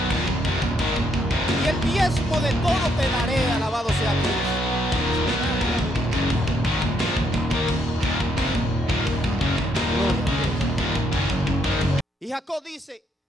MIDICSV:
0, 0, Header, 1, 9, 480
1, 0, Start_track
1, 0, Key_signature, -6, "minor"
1, 0, Tempo, 688863
1, 74, Time_signature, 4, 2, 24, 8
1, 8365, End_track
2, 0, Start_track
2, 0, Title_t, "Analog synth pad"
2, 0, Program_c, 0, 89
2, 0, Note_on_c, 0, 54, 80
2, 0, Note_on_c, 0, 63, 74
2, 0, Note_on_c, 0, 70, 87
2, 2920, Note_off_c, 0, 63, 0
2, 2920, Note_off_c, 0, 70, 0
2, 2923, Note_off_c, 0, 54, 0
2, 2944, Note_on_c, 0, 59, 69
2, 2948, Note_on_c, 0, 71, 85
2, 2952, Note_on_c, 0, 54, 80
2, 3422, Note_off_c, 0, 59, 0
2, 3423, Note_on_c, 0, 70, 82
2, 3424, Note_off_c, 0, 71, 0
2, 3425, Note_on_c, 0, 63, 72
2, 3888, Note_off_c, 0, 63, 0
2, 3889, Note_off_c, 0, 70, 0
2, 3890, Note_off_c, 0, 54, 0
2, 3896, Note_on_c, 0, 63, 72
2, 3897, Note_on_c, 0, 70, 87
2, 3898, Note_on_c, 0, 54, 76
2, 7718, Note_off_c, 0, 63, 0
2, 7718, Note_off_c, 0, 70, 0
2, 7760, Note_on_c, 0, 61, 75
2, 7762, Note_on_c, 0, 73, 91
2, 8365, Note_off_c, 0, 54, 0
2, 8365, Note_off_c, 0, 61, 0
2, 8365, Note_off_c, 0, 73, 0
2, 8365, End_track
3, 0, Start_track
3, 0, Title_t, "Distorted electric guitar"
3, 0, Program_c, 1, 30
3, 0, Note_on_c, 1, 54, 100
3, 0, Note_on_c, 1, 59, 98
3, 70, Note_off_c, 1, 54, 0
3, 70, Note_off_c, 1, 59, 0
3, 8342, Note_on_c, 1, 42, 65
3, 8365, Note_off_c, 1, 42, 0
3, 8365, End_track
4, 0, Start_track
4, 0, Title_t, "Distorted electric guitar"
4, 0, Program_c, 2, 30
4, 72, Note_on_c, 2, 39, 95
4, 77, Note_on_c, 2, 46, 110
4, 180, Note_off_c, 2, 39, 0
4, 183, Note_off_c, 2, 46, 0
4, 189, Note_on_c, 2, 39, 71
4, 191, Note_on_c, 2, 46, 70
4, 307, Note_off_c, 2, 39, 0
4, 310, Note_on_c, 2, 41, 100
4, 312, Note_off_c, 2, 46, 0
4, 319, Note_on_c, 2, 48, 112
4, 424, Note_off_c, 2, 41, 0
4, 429, Note_off_c, 2, 48, 0
4, 432, Note_on_c, 2, 39, 61
4, 435, Note_on_c, 2, 46, 69
4, 552, Note_off_c, 2, 39, 0
4, 553, Note_off_c, 2, 46, 0
4, 558, Note_on_c, 2, 44, 90
4, 559, Note_on_c, 2, 51, 94
4, 668, Note_off_c, 2, 44, 0
4, 668, Note_off_c, 2, 51, 0
4, 675, Note_on_c, 2, 39, 60
4, 676, Note_on_c, 2, 46, 67
4, 783, Note_off_c, 2, 39, 0
4, 786, Note_off_c, 2, 46, 0
4, 791, Note_on_c, 2, 39, 71
4, 795, Note_on_c, 2, 46, 76
4, 909, Note_off_c, 2, 39, 0
4, 912, Note_on_c, 2, 41, 91
4, 913, Note_off_c, 2, 46, 0
4, 918, Note_on_c, 2, 48, 89
4, 1024, Note_off_c, 2, 41, 0
4, 1027, Note_off_c, 2, 48, 0
4, 1040, Note_on_c, 2, 42, 99
4, 1041, Note_on_c, 2, 49, 105
4, 1148, Note_off_c, 2, 42, 0
4, 1149, Note_off_c, 2, 49, 0
4, 1155, Note_on_c, 2, 39, 70
4, 1160, Note_on_c, 2, 46, 84
4, 1269, Note_off_c, 2, 39, 0
4, 1275, Note_off_c, 2, 46, 0
4, 1278, Note_on_c, 2, 39, 61
4, 1284, Note_on_c, 2, 46, 75
4, 1383, Note_off_c, 2, 39, 0
4, 1387, Note_off_c, 2, 46, 0
4, 1391, Note_on_c, 2, 39, 73
4, 1395, Note_on_c, 2, 46, 71
4, 1501, Note_off_c, 2, 39, 0
4, 1506, Note_off_c, 2, 46, 0
4, 1510, Note_on_c, 2, 39, 70
4, 1515, Note_on_c, 2, 46, 72
4, 1623, Note_off_c, 2, 39, 0
4, 1625, Note_off_c, 2, 46, 0
4, 1632, Note_on_c, 2, 39, 68
4, 1634, Note_on_c, 2, 46, 81
4, 1747, Note_off_c, 2, 39, 0
4, 1750, Note_off_c, 2, 46, 0
4, 1755, Note_on_c, 2, 39, 67
4, 1758, Note_on_c, 2, 46, 75
4, 1868, Note_off_c, 2, 39, 0
4, 1872, Note_off_c, 2, 46, 0
4, 1877, Note_on_c, 2, 39, 94
4, 1880, Note_on_c, 2, 46, 105
4, 1986, Note_off_c, 2, 39, 0
4, 1988, Note_off_c, 2, 46, 0
4, 2002, Note_on_c, 2, 39, 62
4, 2005, Note_on_c, 2, 46, 73
4, 2100, Note_off_c, 2, 46, 0
4, 2109, Note_on_c, 2, 46, 97
4, 2114, Note_on_c, 2, 53, 93
4, 2116, Note_off_c, 2, 39, 0
4, 2222, Note_off_c, 2, 46, 0
4, 2225, Note_off_c, 2, 53, 0
4, 2232, Note_on_c, 2, 39, 68
4, 2235, Note_on_c, 2, 46, 65
4, 2350, Note_off_c, 2, 39, 0
4, 2353, Note_off_c, 2, 46, 0
4, 2353, Note_on_c, 2, 42, 96
4, 2358, Note_on_c, 2, 49, 103
4, 2464, Note_off_c, 2, 42, 0
4, 2467, Note_off_c, 2, 49, 0
4, 2715, Note_on_c, 2, 42, 98
4, 2722, Note_on_c, 2, 49, 110
4, 2726, Note_on_c, 2, 54, 109
4, 2945, Note_off_c, 2, 42, 0
4, 2948, Note_off_c, 2, 54, 0
4, 2949, Note_off_c, 2, 49, 0
4, 2956, Note_on_c, 2, 47, 85
4, 2956, Note_on_c, 2, 54, 97
4, 2961, Note_on_c, 2, 59, 99
4, 3426, Note_off_c, 2, 47, 0
4, 3426, Note_off_c, 2, 54, 0
4, 3429, Note_off_c, 2, 59, 0
4, 3435, Note_on_c, 2, 39, 89
4, 3436, Note_on_c, 2, 46, 92
4, 3441, Note_on_c, 2, 51, 101
4, 3665, Note_off_c, 2, 39, 0
4, 3666, Note_off_c, 2, 46, 0
4, 3669, Note_off_c, 2, 51, 0
4, 3670, Note_on_c, 2, 47, 97
4, 3675, Note_on_c, 2, 54, 97
4, 3679, Note_on_c, 2, 59, 104
4, 3903, Note_off_c, 2, 47, 0
4, 3906, Note_off_c, 2, 54, 0
4, 3908, Note_off_c, 2, 59, 0
4, 3912, Note_on_c, 2, 39, 84
4, 3918, Note_on_c, 2, 46, 102
4, 4024, Note_off_c, 2, 39, 0
4, 4027, Note_off_c, 2, 46, 0
4, 4039, Note_on_c, 2, 39, 67
4, 4042, Note_on_c, 2, 46, 73
4, 4140, Note_off_c, 2, 39, 0
4, 4148, Note_off_c, 2, 46, 0
4, 4149, Note_on_c, 2, 39, 66
4, 4156, Note_on_c, 2, 46, 80
4, 4270, Note_off_c, 2, 39, 0
4, 4274, Note_off_c, 2, 46, 0
4, 4275, Note_on_c, 2, 42, 96
4, 4279, Note_on_c, 2, 49, 91
4, 4386, Note_off_c, 2, 42, 0
4, 4388, Note_off_c, 2, 49, 0
4, 4398, Note_on_c, 2, 39, 65
4, 4402, Note_on_c, 2, 46, 75
4, 4515, Note_off_c, 2, 39, 0
4, 4517, Note_off_c, 2, 46, 0
4, 4525, Note_on_c, 2, 39, 62
4, 4528, Note_on_c, 2, 46, 61
4, 4636, Note_off_c, 2, 46, 0
4, 4638, Note_off_c, 2, 39, 0
4, 4639, Note_on_c, 2, 44, 92
4, 4645, Note_on_c, 2, 51, 92
4, 4748, Note_off_c, 2, 44, 0
4, 4751, Note_off_c, 2, 51, 0
4, 4766, Note_on_c, 2, 46, 70
4, 4767, Note_on_c, 2, 39, 55
4, 4871, Note_off_c, 2, 46, 0
4, 4879, Note_off_c, 2, 39, 0
4, 4880, Note_on_c, 2, 46, 81
4, 4886, Note_on_c, 2, 53, 95
4, 4988, Note_off_c, 2, 46, 0
4, 4992, Note_off_c, 2, 53, 0
4, 5005, Note_on_c, 2, 39, 66
4, 5008, Note_on_c, 2, 46, 79
4, 5118, Note_off_c, 2, 39, 0
4, 5120, Note_off_c, 2, 46, 0
4, 5126, Note_on_c, 2, 39, 62
4, 5130, Note_on_c, 2, 46, 72
4, 5239, Note_off_c, 2, 39, 0
4, 5241, Note_off_c, 2, 46, 0
4, 5247, Note_on_c, 2, 51, 91
4, 5254, Note_on_c, 2, 58, 100
4, 5352, Note_off_c, 2, 51, 0
4, 5356, Note_off_c, 2, 58, 0
4, 5361, Note_on_c, 2, 39, 65
4, 5362, Note_on_c, 2, 46, 65
4, 5549, Note_off_c, 2, 39, 0
4, 5549, Note_off_c, 2, 46, 0
4, 5606, Note_on_c, 2, 39, 84
4, 5612, Note_on_c, 2, 46, 106
4, 5712, Note_off_c, 2, 39, 0
4, 5715, Note_off_c, 2, 46, 0
4, 5721, Note_on_c, 2, 39, 67
4, 5723, Note_on_c, 2, 46, 73
4, 5830, Note_off_c, 2, 39, 0
4, 5833, Note_on_c, 2, 41, 91
4, 5837, Note_off_c, 2, 46, 0
4, 5840, Note_on_c, 2, 48, 100
4, 5945, Note_off_c, 2, 41, 0
4, 5949, Note_off_c, 2, 48, 0
4, 5956, Note_on_c, 2, 39, 67
4, 5958, Note_on_c, 2, 46, 73
4, 6146, Note_off_c, 2, 39, 0
4, 6148, Note_off_c, 2, 46, 0
4, 6195, Note_on_c, 2, 39, 90
4, 6198, Note_on_c, 2, 46, 112
4, 6305, Note_off_c, 2, 39, 0
4, 6308, Note_off_c, 2, 46, 0
4, 6313, Note_on_c, 2, 39, 57
4, 6318, Note_on_c, 2, 46, 66
4, 6429, Note_off_c, 2, 39, 0
4, 6435, Note_off_c, 2, 46, 0
4, 6437, Note_on_c, 2, 39, 62
4, 6443, Note_on_c, 2, 46, 73
4, 6550, Note_off_c, 2, 39, 0
4, 6553, Note_off_c, 2, 46, 0
4, 6553, Note_on_c, 2, 42, 97
4, 6556, Note_on_c, 2, 49, 110
4, 6666, Note_off_c, 2, 42, 0
4, 6667, Note_off_c, 2, 49, 0
4, 6670, Note_on_c, 2, 46, 69
4, 6671, Note_on_c, 2, 39, 64
4, 6786, Note_off_c, 2, 39, 0
4, 6789, Note_off_c, 2, 46, 0
4, 6794, Note_on_c, 2, 39, 87
4, 6798, Note_on_c, 2, 46, 102
4, 6804, Note_on_c, 2, 51, 106
4, 7020, Note_off_c, 2, 39, 0
4, 7023, Note_off_c, 2, 46, 0
4, 7028, Note_on_c, 2, 39, 73
4, 7031, Note_off_c, 2, 51, 0
4, 7031, Note_on_c, 2, 46, 75
4, 7151, Note_off_c, 2, 39, 0
4, 7152, Note_off_c, 2, 46, 0
4, 7158, Note_on_c, 2, 49, 92
4, 7164, Note_on_c, 2, 56, 97
4, 7268, Note_off_c, 2, 49, 0
4, 7272, Note_off_c, 2, 56, 0
4, 7273, Note_on_c, 2, 39, 64
4, 7280, Note_on_c, 2, 46, 75
4, 7393, Note_off_c, 2, 39, 0
4, 7393, Note_off_c, 2, 46, 0
4, 7401, Note_on_c, 2, 39, 70
4, 7402, Note_on_c, 2, 46, 82
4, 7508, Note_off_c, 2, 39, 0
4, 7510, Note_off_c, 2, 46, 0
4, 7516, Note_on_c, 2, 39, 94
4, 7519, Note_on_c, 2, 46, 99
4, 7627, Note_off_c, 2, 39, 0
4, 7629, Note_off_c, 2, 46, 0
4, 7636, Note_on_c, 2, 39, 67
4, 7638, Note_on_c, 2, 46, 71
4, 7742, Note_off_c, 2, 39, 0
4, 7744, Note_on_c, 2, 42, 92
4, 7746, Note_off_c, 2, 46, 0
4, 7749, Note_on_c, 2, 49, 100
4, 7859, Note_off_c, 2, 42, 0
4, 7861, Note_off_c, 2, 49, 0
4, 7867, Note_on_c, 2, 42, 70
4, 7869, Note_on_c, 2, 49, 71
4, 7979, Note_off_c, 2, 42, 0
4, 7983, Note_off_c, 2, 49, 0
4, 7988, Note_on_c, 2, 42, 65
4, 7991, Note_on_c, 2, 49, 76
4, 8106, Note_off_c, 2, 49, 0
4, 8108, Note_on_c, 2, 44, 91
4, 8110, Note_off_c, 2, 42, 0
4, 8111, Note_on_c, 2, 51, 105
4, 8223, Note_off_c, 2, 44, 0
4, 8225, Note_off_c, 2, 51, 0
4, 8231, Note_on_c, 2, 42, 63
4, 8232, Note_on_c, 2, 49, 66
4, 8338, Note_off_c, 2, 42, 0
4, 8341, Note_off_c, 2, 49, 0
4, 8365, End_track
5, 0, Start_track
5, 0, Title_t, "Picked electric bass"
5, 0, Program_c, 3, 34
5, 72, Note_on_c, 3, 27, 104
5, 184, Note_off_c, 3, 27, 0
5, 193, Note_on_c, 3, 27, 79
5, 304, Note_off_c, 3, 27, 0
5, 309, Note_on_c, 3, 29, 102
5, 422, Note_off_c, 3, 29, 0
5, 433, Note_on_c, 3, 27, 91
5, 544, Note_off_c, 3, 27, 0
5, 551, Note_on_c, 3, 32, 98
5, 663, Note_off_c, 3, 32, 0
5, 672, Note_on_c, 3, 27, 83
5, 783, Note_off_c, 3, 27, 0
5, 793, Note_on_c, 3, 27, 77
5, 904, Note_off_c, 3, 27, 0
5, 911, Note_on_c, 3, 29, 91
5, 1023, Note_off_c, 3, 29, 0
5, 1029, Note_on_c, 3, 30, 93
5, 1142, Note_off_c, 3, 30, 0
5, 1152, Note_on_c, 3, 27, 76
5, 1263, Note_off_c, 3, 27, 0
5, 1273, Note_on_c, 3, 27, 80
5, 1383, Note_off_c, 3, 27, 0
5, 1389, Note_on_c, 3, 27, 77
5, 1501, Note_off_c, 3, 27, 0
5, 1506, Note_on_c, 3, 27, 90
5, 1620, Note_off_c, 3, 27, 0
5, 1627, Note_on_c, 3, 27, 80
5, 1740, Note_off_c, 3, 27, 0
5, 1749, Note_on_c, 3, 27, 81
5, 1861, Note_off_c, 3, 27, 0
5, 1864, Note_on_c, 3, 27, 96
5, 1979, Note_off_c, 3, 27, 0
5, 1990, Note_on_c, 3, 27, 95
5, 2102, Note_off_c, 3, 27, 0
5, 2107, Note_on_c, 3, 34, 90
5, 2220, Note_off_c, 3, 34, 0
5, 2230, Note_on_c, 3, 27, 81
5, 2342, Note_off_c, 3, 27, 0
5, 2347, Note_on_c, 3, 30, 98
5, 2458, Note_off_c, 3, 30, 0
5, 2708, Note_on_c, 3, 30, 82
5, 2932, Note_off_c, 3, 30, 0
5, 2941, Note_on_c, 3, 35, 95
5, 3398, Note_off_c, 3, 35, 0
5, 3429, Note_on_c, 3, 27, 94
5, 3653, Note_off_c, 3, 27, 0
5, 3661, Note_on_c, 3, 35, 98
5, 3889, Note_off_c, 3, 35, 0
5, 3910, Note_on_c, 3, 27, 97
5, 4022, Note_off_c, 3, 27, 0
5, 4030, Note_on_c, 3, 27, 72
5, 4142, Note_off_c, 3, 27, 0
5, 4149, Note_on_c, 3, 27, 76
5, 4261, Note_off_c, 3, 27, 0
5, 4270, Note_on_c, 3, 30, 97
5, 4382, Note_off_c, 3, 30, 0
5, 4392, Note_on_c, 3, 27, 83
5, 4503, Note_off_c, 3, 27, 0
5, 4512, Note_on_c, 3, 27, 81
5, 4623, Note_off_c, 3, 27, 0
5, 4630, Note_on_c, 3, 32, 88
5, 4742, Note_off_c, 3, 32, 0
5, 4752, Note_on_c, 3, 27, 78
5, 4864, Note_off_c, 3, 27, 0
5, 4874, Note_on_c, 3, 34, 97
5, 4984, Note_off_c, 3, 34, 0
5, 4991, Note_on_c, 3, 27, 83
5, 5103, Note_off_c, 3, 27, 0
5, 5113, Note_on_c, 3, 27, 86
5, 5224, Note_off_c, 3, 27, 0
5, 5233, Note_on_c, 3, 39, 95
5, 5344, Note_off_c, 3, 39, 0
5, 5355, Note_on_c, 3, 27, 80
5, 5577, Note_off_c, 3, 27, 0
5, 5593, Note_on_c, 3, 27, 92
5, 5704, Note_off_c, 3, 27, 0
5, 5716, Note_on_c, 3, 27, 81
5, 5826, Note_off_c, 3, 27, 0
5, 5838, Note_on_c, 3, 29, 101
5, 5947, Note_off_c, 3, 29, 0
5, 5955, Note_on_c, 3, 27, 78
5, 6177, Note_off_c, 3, 27, 0
5, 6194, Note_on_c, 3, 27, 103
5, 6305, Note_off_c, 3, 27, 0
5, 6319, Note_on_c, 3, 27, 87
5, 6428, Note_off_c, 3, 27, 0
5, 6437, Note_on_c, 3, 27, 80
5, 6547, Note_off_c, 3, 27, 0
5, 6557, Note_on_c, 3, 30, 90
5, 6667, Note_off_c, 3, 30, 0
5, 6677, Note_on_c, 3, 27, 89
5, 6787, Note_off_c, 3, 27, 0
5, 6796, Note_on_c, 3, 27, 100
5, 7018, Note_off_c, 3, 27, 0
5, 7036, Note_on_c, 3, 27, 82
5, 7146, Note_off_c, 3, 27, 0
5, 7153, Note_on_c, 3, 37, 93
5, 7264, Note_off_c, 3, 37, 0
5, 7271, Note_on_c, 3, 27, 81
5, 7384, Note_off_c, 3, 27, 0
5, 7391, Note_on_c, 3, 27, 81
5, 7504, Note_off_c, 3, 27, 0
5, 7512, Note_on_c, 3, 27, 98
5, 7624, Note_off_c, 3, 27, 0
5, 7632, Note_on_c, 3, 27, 85
5, 7744, Note_off_c, 3, 27, 0
5, 7753, Note_on_c, 3, 30, 102
5, 7865, Note_off_c, 3, 30, 0
5, 7871, Note_on_c, 3, 30, 79
5, 7983, Note_off_c, 3, 30, 0
5, 7991, Note_on_c, 3, 30, 85
5, 8104, Note_off_c, 3, 30, 0
5, 8112, Note_on_c, 3, 32, 100
5, 8224, Note_off_c, 3, 32, 0
5, 8231, Note_on_c, 3, 30, 84
5, 8343, Note_off_c, 3, 30, 0
5, 8365, End_track
6, 0, Start_track
6, 0, Title_t, "Muted distorted electric guitar strokes"
6, 2479, Note_on_c, 9, 29, 60
6, 2549, Note_off_c, 9, 29, 0
6, 8365, End_track
7, 0, Start_track
7, 0, Title_t, "Muted overdriven electric guitar strokes"
7, 2462, Note_on_c, 9, 29, 57
7, 2532, Note_off_c, 9, 29, 0
7, 8365, End_track
8, 0, Start_track
8, 0, Title_t, "Muted picked electric bass strokes"
8, 2462, Note_on_c, 9, 29, 42
8, 2531, Note_off_c, 9, 29, 0
8, 8365, End_track
9, 0, Start_track
9, 0, Title_t, "Drums"
9, 73, Note_on_c, 9, 36, 106
9, 73, Note_on_c, 9, 49, 69
9, 142, Note_off_c, 9, 49, 0
9, 143, Note_off_c, 9, 36, 0
9, 193, Note_on_c, 9, 36, 86
9, 263, Note_off_c, 9, 36, 0
9, 313, Note_on_c, 9, 36, 104
9, 382, Note_off_c, 9, 36, 0
9, 432, Note_on_c, 9, 36, 97
9, 502, Note_off_c, 9, 36, 0
9, 549, Note_on_c, 9, 49, 59
9, 551, Note_on_c, 9, 36, 108
9, 618, Note_off_c, 9, 49, 0
9, 621, Note_off_c, 9, 36, 0
9, 671, Note_on_c, 9, 36, 89
9, 741, Note_off_c, 9, 36, 0
9, 792, Note_on_c, 9, 36, 82
9, 862, Note_off_c, 9, 36, 0
9, 911, Note_on_c, 9, 36, 110
9, 981, Note_off_c, 9, 36, 0
9, 1030, Note_on_c, 9, 49, 64
9, 1038, Note_on_c, 9, 38, 108
9, 1100, Note_off_c, 9, 49, 0
9, 1107, Note_off_c, 9, 38, 0
9, 1151, Note_on_c, 9, 36, 92
9, 1220, Note_off_c, 9, 36, 0
9, 1271, Note_on_c, 9, 36, 89
9, 1341, Note_off_c, 9, 36, 0
9, 1390, Note_on_c, 9, 36, 95
9, 1460, Note_off_c, 9, 36, 0
9, 1508, Note_on_c, 9, 49, 62
9, 1509, Note_on_c, 9, 36, 96
9, 1577, Note_off_c, 9, 49, 0
9, 1579, Note_off_c, 9, 36, 0
9, 1629, Note_on_c, 9, 36, 96
9, 1699, Note_off_c, 9, 36, 0
9, 1749, Note_on_c, 9, 36, 97
9, 1819, Note_off_c, 9, 36, 0
9, 1868, Note_on_c, 9, 36, 105
9, 1938, Note_off_c, 9, 36, 0
9, 1989, Note_on_c, 9, 36, 93
9, 1989, Note_on_c, 9, 49, 61
9, 2058, Note_off_c, 9, 36, 0
9, 2059, Note_off_c, 9, 49, 0
9, 2110, Note_on_c, 9, 36, 110
9, 2179, Note_off_c, 9, 36, 0
9, 2229, Note_on_c, 9, 36, 98
9, 2299, Note_off_c, 9, 36, 0
9, 2349, Note_on_c, 9, 36, 107
9, 2418, Note_off_c, 9, 36, 0
9, 2468, Note_on_c, 9, 49, 60
9, 2538, Note_off_c, 9, 49, 0
9, 2710, Note_on_c, 9, 36, 98
9, 2779, Note_off_c, 9, 36, 0
9, 2951, Note_on_c, 9, 49, 59
9, 2959, Note_on_c, 9, 38, 113
9, 3021, Note_off_c, 9, 49, 0
9, 3029, Note_off_c, 9, 38, 0
9, 3430, Note_on_c, 9, 36, 113
9, 3431, Note_on_c, 9, 49, 60
9, 3500, Note_off_c, 9, 36, 0
9, 3501, Note_off_c, 9, 49, 0
9, 3677, Note_on_c, 9, 38, 69
9, 3747, Note_off_c, 9, 38, 0
9, 3787, Note_on_c, 9, 43, 92
9, 3857, Note_off_c, 9, 43, 0
9, 3910, Note_on_c, 9, 36, 112
9, 3910, Note_on_c, 9, 49, 68
9, 3979, Note_off_c, 9, 49, 0
9, 3980, Note_off_c, 9, 36, 0
9, 4032, Note_on_c, 9, 36, 96
9, 4102, Note_off_c, 9, 36, 0
9, 4151, Note_on_c, 9, 36, 91
9, 4221, Note_off_c, 9, 36, 0
9, 4271, Note_on_c, 9, 36, 112
9, 4340, Note_off_c, 9, 36, 0
9, 4390, Note_on_c, 9, 49, 57
9, 4392, Note_on_c, 9, 36, 87
9, 4460, Note_off_c, 9, 49, 0
9, 4462, Note_off_c, 9, 36, 0
9, 4512, Note_on_c, 9, 36, 94
9, 4582, Note_off_c, 9, 36, 0
9, 4632, Note_on_c, 9, 36, 99
9, 4702, Note_off_c, 9, 36, 0
9, 4752, Note_on_c, 9, 36, 95
9, 4822, Note_off_c, 9, 36, 0
9, 4871, Note_on_c, 9, 49, 58
9, 4879, Note_on_c, 9, 38, 111
9, 4941, Note_off_c, 9, 49, 0
9, 4949, Note_off_c, 9, 38, 0
9, 4994, Note_on_c, 9, 36, 87
9, 5064, Note_off_c, 9, 36, 0
9, 5115, Note_on_c, 9, 36, 87
9, 5184, Note_off_c, 9, 36, 0
9, 5235, Note_on_c, 9, 36, 121
9, 5304, Note_off_c, 9, 36, 0
9, 5353, Note_on_c, 9, 49, 62
9, 5355, Note_on_c, 9, 36, 96
9, 5422, Note_off_c, 9, 49, 0
9, 5425, Note_off_c, 9, 36, 0
9, 5596, Note_on_c, 9, 36, 113
9, 5666, Note_off_c, 9, 36, 0
9, 5717, Note_on_c, 9, 36, 89
9, 5786, Note_off_c, 9, 36, 0
9, 5838, Note_on_c, 9, 36, 110
9, 5842, Note_on_c, 9, 49, 65
9, 5908, Note_off_c, 9, 36, 0
9, 5912, Note_off_c, 9, 49, 0
9, 5957, Note_on_c, 9, 36, 95
9, 6027, Note_off_c, 9, 36, 0
9, 6198, Note_on_c, 9, 36, 110
9, 6268, Note_off_c, 9, 36, 0
9, 6319, Note_on_c, 9, 36, 89
9, 6320, Note_on_c, 9, 49, 55
9, 6389, Note_off_c, 9, 36, 0
9, 6389, Note_off_c, 9, 49, 0
9, 6439, Note_on_c, 9, 36, 96
9, 6509, Note_off_c, 9, 36, 0
9, 6558, Note_on_c, 9, 36, 99
9, 6627, Note_off_c, 9, 36, 0
9, 6677, Note_on_c, 9, 36, 91
9, 6747, Note_off_c, 9, 36, 0
9, 6796, Note_on_c, 9, 49, 59
9, 6804, Note_on_c, 9, 38, 104
9, 6866, Note_off_c, 9, 49, 0
9, 6874, Note_off_c, 9, 38, 0
9, 7037, Note_on_c, 9, 36, 86
9, 7107, Note_off_c, 9, 36, 0
9, 7155, Note_on_c, 9, 36, 121
9, 7225, Note_off_c, 9, 36, 0
9, 7271, Note_on_c, 9, 49, 61
9, 7274, Note_on_c, 9, 36, 85
9, 7341, Note_off_c, 9, 49, 0
9, 7344, Note_off_c, 9, 36, 0
9, 7393, Note_on_c, 9, 36, 90
9, 7463, Note_off_c, 9, 36, 0
9, 7513, Note_on_c, 9, 36, 118
9, 7583, Note_off_c, 9, 36, 0
9, 7633, Note_on_c, 9, 36, 95
9, 7703, Note_off_c, 9, 36, 0
9, 7752, Note_on_c, 9, 49, 60
9, 7754, Note_on_c, 9, 36, 114
9, 7822, Note_off_c, 9, 49, 0
9, 7823, Note_off_c, 9, 36, 0
9, 7873, Note_on_c, 9, 36, 88
9, 7942, Note_off_c, 9, 36, 0
9, 7993, Note_on_c, 9, 36, 83
9, 8062, Note_off_c, 9, 36, 0
9, 8112, Note_on_c, 9, 36, 114
9, 8182, Note_off_c, 9, 36, 0
9, 8229, Note_on_c, 9, 49, 61
9, 8232, Note_on_c, 9, 36, 85
9, 8298, Note_off_c, 9, 49, 0
9, 8302, Note_off_c, 9, 36, 0
9, 8365, End_track
0, 0, End_of_file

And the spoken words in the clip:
Y el diezmo de todo te daré, alabado sea Cristo, sin nadie haberle enseñado eso. Gloria a Dios. Y Jacob dice,